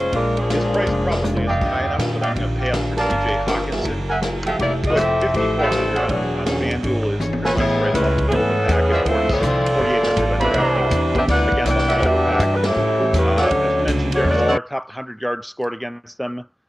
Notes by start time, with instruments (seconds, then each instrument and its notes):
Already playing: saxophone section G#3 C#4 F4 C5
0.12 upright bass A#1, hollow-body jazz guitar A#2 G#3 D4 F4, saxophone section G#3 D4 F4 A#4, kick, ride
0.37 saxophone section F3 A#3 D4 G#4, ride
0.49 hollow-body jazz guitar A#2 G#3 D4 F4, snare, hi-hat pedal, ride
0.73 grand piano G#3 D4 F4 A#4, ride
0.87 upright bass F1, hollow-body jazz guitar A#2 G#3 D4 F4, kick, ride
1.11 snare
1.23 hollow-body jazz guitar A#2 G#3 D4 F4, hi-hat pedal, mid tom
1.37 mid tom
1.48 trumpet section D5 D#5 F5 G5, floor tom
1.60 upright bass D#2, hollow-body jazz guitar D#3 G3 D4 F4, kick, crash
1.98 upright bass A#2, hollow-body jazz guitar D#3 G3 D4 F4, snare, hi-hat pedal, ride
2.22 trumpet section D5 D#5 F5 G5, ride
2.35 upright bass A#1, hollow-body jazz guitar D#3 G3 D4 F4, kick, ride
2.72 hollow-body jazz guitar D#3 G3 D4 F4, snare, hi-hat pedal, ride
2.96 grand piano F3 A#3 D4 G4, trumpet section A#4 D5 F5 A5, snare, ride
3.10 upright bass G1, hollow-body jazz guitar G3 D4 F4 A#4, kick, ride
3.47 hollow-body jazz guitar G3 D4 F4 A#4, snare, hi-hat pedal, ride
3.71 grand piano F#3 A#3 E4 G#4, snare, ride
3.84 upright bass F#1, hollow-body jazz guitar F#3 E4 G#4 A#4, kick, ride
4.08 trumpet section A#4 E5 F#5 G#5
4.22 hollow-body jazz guitar F#3 E4 G#4 A#4, snare, hi-hat pedal, ride
4.45 grand piano F3 A3 E4 G4, trumpet section A4 E5 F5 G5, ride
4.59 upright bass F1, hollow-body jazz guitar F3 A3 E4 G4, saxophone section A#3 E4 G4 D5, kick, ride
4.84 saxophone section C4 G4 A4 E5, kick, ride
4.95 grand piano F3 A3 E4 G4, hollow-body jazz guitar F3 A3 E4 G4, hi-hat pedal
5.21 ride
5.34 upright bass A1, hollow-body jazz guitar F3 A3 E4 G4, saxophone section A3 E4 G4 C5, kick, ride
5.58 saxophone section G3 C4 E4, trumpet section A4 E5 F5 G5
5.62 saxophone section A4
5.71 hollow-body jazz guitar F3 A3 E4 G4, snare, hi-hat pedal, ride
5.95 trumpet section G#4 C#5 D5 F#5, ride
6.08 upright bass E1, hollow-body jazz guitar E3 D4 G#4 C#5, grand piano F#3 D4 G#4 C#5, saxophone section F#3 B3 D4 G#4, kick, ride
6.44 hollow-body jazz guitar E3 D4 G#4 C#5, grand piano F#3 C#4 D4 G#4, snare, hi-hat pedal, ride
6.71 ride
6.82 upright bass G#1, hollow-body jazz guitar E3 D4 G#4 C#5, kick, ride
7.19 hollow-body jazz guitar E3 D4 G#4 C#5, hi-hat pedal, high tom
7.33 high tom
7.44 trumpet section A4 B4 C#5 G#5, snare
7.56 upright bass A1, grand piano E3 A3 B3 C#4 G#4, hollow-body jazz guitar A3 C#4 G#4 B4, saxophone section B3 E4 G#4 C#5, kick, crash
7.93 upright bass C#2, saxophone section G#3 C#4 E4 B4, hollow-body jazz guitar A3 C#4 G#4 B4, kick, hi-hat pedal, ride
8.18 kick, ride
8.28 upright bass G#2, grand piano E3 A3, hollow-body jazz guitar A3 C#4, saxophone section G#4, kick, ride
8.32 saxophone section E3 B3 C#4 A4, grand piano B3 C#4 B4, hollow-body jazz guitar G#4 B4
8.68 upright bass E2, saxophone section E3 B3 C#4 G#4, hollow-body jazz guitar A3 C#4 G#4 B4, kick, hi-hat pedal, ride
8.92 trumpet section F4 C5 D5 E5
9.05 upright bass D2, hollow-body jazz guitar D3 F3 C4 E4, saxophone section A3 E4 F4 C5, kick, ride
9.30 saxophone section C4 F4 A4 D5, kick, crash
9.42 upright bass C2, hollow-body jazz guitar D3 F3 C4 E4, hi-hat pedal
9.66 ride
9.79 upright bass G1, hollow-body jazz guitar G3 B3 F4 A4, kick
10.03 snare
10.16 upright bass A1, hollow-body jazz guitar G3 B3 F4 A4, kick, hi-hat pedal, ride
10.40 grand piano E3 B3 C4 D4 G4, saxophone section A3 D4 F4 B4, trumpet section C5 D5 E5 B5, ride
10.53 upright bass C2, hollow-body jazz guitar C3 E3 B3 D4, saxophone section G3 D4 E4 C5, kick, ride
10.90 upright bass E2, hollow-body jazz guitar C3 E3 B3 D4, kick, hi-hat pedal, ride
11.15 grand piano E3 B3 C4 D4 G4, saxophone section D4 G4 B4 E5, kick, ride
11.27 upright bass D2, hollow-body jazz guitar C3 E3 B3 D4, saxophone section E4 B4 D5 F#5, kick, snare, ride
11.52 kick
11.65 upright bass C2, hollow-body jazz guitar C3 E3 B3 D4, saxophone section E4 B4 D5 G5, kick, hi-hat pedal, ride
11.78 snare
11.88 trumpet section G4 D5 E5 F#5, snare, ride
12.01 upright bass E2, hollow-body jazz guitar E3 G3 D4 F#4, grand piano E3 G3 B3 D4 F#4, saxophone section D4 G4 B4 E5, kick, ride
12.39 upright bass G2, hollow-body jazz guitar E3 G3 D4 F#4, kick, hi-hat pedal, ride
12.55 saxophone section B4
12.63 saxophone section A3 E4 G4 C#5, snare, ride
12.76 hollow-body jazz guitar A2 G3 C#4 E4, upright bass A2
12.99 grand piano E3 G3 A3 C#4 G4
13.13 upright bass E2, hollow-body jazz guitar A2 G3 C#4 E4, saxophone section G3 C#4 E4 B4, kick, hi-hat pedal, ride
13.37 trumpet section A4 C#5 D5 F#5, snare, ride
13.41 saxophone section A3 D4 F#4 C#5
13.49 upright bass D2, grand piano D3 F#3 A3 C#4 F#4, hollow-body jazz guitar D3 F#3 A3 C#4, kick, ride
13.86 upright bass C#2, hollow-body jazz guitar D3 F#3 A3 C#4, kick, hi-hat pedal, ride
14.12 saxophone section A3 D4 F#4 C#5, ride
14.23 upright bass E2, hollow-body jazz guitar D3 F#3 A3 C#4, kick
14.29 saxophone section A3 F#4 C#5 D5
14.48 grand piano D3 F#3 A3 C#4 F#4, trumpet section A4 C#5 D5 F#5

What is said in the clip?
His price probably isn't high enough, but I'm going to pay up for T.J. Hockenson, who at 5400 on on FanDuel is pretty much right about the middle of the pack, and 4800 on DraftKings, again about the middle of the pack. Uh, as we mentioned, Darren Waller topped 100 yards scored against them.